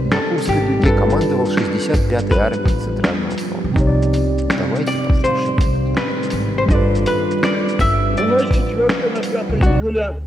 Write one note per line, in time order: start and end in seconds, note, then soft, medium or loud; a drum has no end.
0.00 0.77 C3 medium
0.00 0.81 D#3 medium
0.00 9.80 G3 medium
0.00 0.79 C4 medium
0.00 0.81 C4 medium
0.00 0.83 D#4 medium
0.00 0.81 G4 medium
0.00 0.14 B4 loud
0.00 0.82 D5 medium
0.11 0.48 A4 medium
0.11 finger snap medium
0.11 snare loud
0.11 shaker medium
0.38 shaker soft
0.45 0.82 G#1 medium
0.45 0.82 G4 medium
0.45 closed hi-hat medium
0.45 tambourine medium
0.45 shaker soft
0.80 3.73 F3 medium
0.80 3.70 G3 medium
0.80 3.73 B3 medium
0.80 3.71 D4 medium
0.80 kick loud
0.84 1.18 G1 loud
0.84 3.73 F4 medium
0.84 2.35 A4 medium
0.84 3.74 A4 medium
0.84 shaker medium
0.89 3.75 B4 medium
1.10 shaker soft
1.21 closed hi-hat medium
1.21 tambourine soft
1.21 shaker soft
1.45 shaker soft
1.57 finger snap loud
1.57 snare loud
1.57 shaker medium
1.83 shaker soft
1.94 2.28 G1 medium
1.94 kick medium
1.94 closed hi-hat medium
1.94 tambourine medium
1.94 shaker soft
2.19 shaker medium
2.31 3.00 B4 medium
2.31 kick medium
2.31 shaker medium
2.53 shaker soft
2.65 3.01 A1 medium
2.65 kick loud
2.65 closed hi-hat medium
2.65 tambourine soft
2.65 shaker soft
3.04 finger snap medium
3.04 snare loud
3.04 shaker medium
3.30 shaker soft
3.38 closed hi-hat medium
3.38 tambourine medium
3.38 shaker soft
3.64 3.76 C#2 medium
3.71 6.62 C3 medium
3.71 6.64 C4 medium
3.76 4.45 C2 loud
3.76 6.66 D#3 medium
3.76 6.66 C4 medium
3.76 6.65 D#4 medium
3.76 6.66 G4 medium
3.76 kick loud
3.76 shaker medium
3.80 3.87 C#5 medium
3.87 6.70 D5 medium
4.02 shaker soft
4.13 closed hi-hat medium
4.13 tambourine medium
4.13 shaker soft
4.38 shaker soft
4.50 finger snap loud
4.50 snare loud
4.50 shaker medium
4.76 shaker soft
4.86 5.23 D5 medium
4.86 closed hi-hat medium
4.86 tambourine medium
4.86 shaker soft
5.10 5.22 D2 medium
5.10 kick medium
5.24 5.96 C5 medium
5.24 shaker medium
5.45 shaker soft
5.58 5.93 C2 medium
5.58 kick medium
5.58 closed hi-hat medium
5.58 tambourine soft
5.58 shaker soft
5.97 6.53 B4 medium
5.97 finger snap medium
5.97 snare loud
5.97 shaker medium
6.23 shaker soft
6.30 6.67 G#1 medium
6.30 closed hi-hat medium
6.30 tambourine medium
6.30 shaker soft
6.58 6.63 C5 medium
6.66 7.04 G1 loud
6.66 9.59 F3 medium
6.66 9.56 G3 medium
6.66 9.59 B3 medium
6.66 9.57 D4 medium
6.66 kick loud
6.70 9.58 F4 medium
6.70 9.60 A4 medium
6.70 7.07 D5 loud
6.70 shaker medium
6.75 9.61 B4 medium
6.95 shaker soft
7.06 7.44 B4 medium
7.06 closed hi-hat medium
7.06 tambourine soft
7.06 shaker soft
7.31 shaker soft
7.43 7.80 D5 loud
7.43 finger snap loud
7.43 snare loud
7.43 shaker medium
7.68 shaker soft
7.79 8.14 G1 loud
7.79 8.17 E5 loud
7.79 kick medium
7.79 closed hi-hat medium
7.79 tambourine medium
7.79 shaker soft
8.17 9.22 D5 medium
8.17 shaker medium
8.38 shaker soft
8.51 8.86 A1 medium
8.51 kick medium
8.51 closed hi-hat medium
8.51 tambourine soft
8.51 shaker soft
8.89 finger snap loud
8.89 snare loud
8.89 shaker medium
9.15 shaker medium
9.23 closed hi-hat medium
9.23 tambourine medium
9.23 shaker medium
9.49 9.61 C#2 medium
9.57 9.80 C3 medium
9.57 9.80 C4 medium
9.61 9.80 C2 loud
9.61 9.80 D#3 medium
9.61 9.80 G3 medium
9.61 9.80 C4 medium
9.61 9.70 D4 soft
9.61 9.80 F#4 medium
9.61 9.80 D5 medium
9.61 kick loud
9.61 shaker medium
9.66 9.80 D#4 medium
9.66 9.80 D5 medium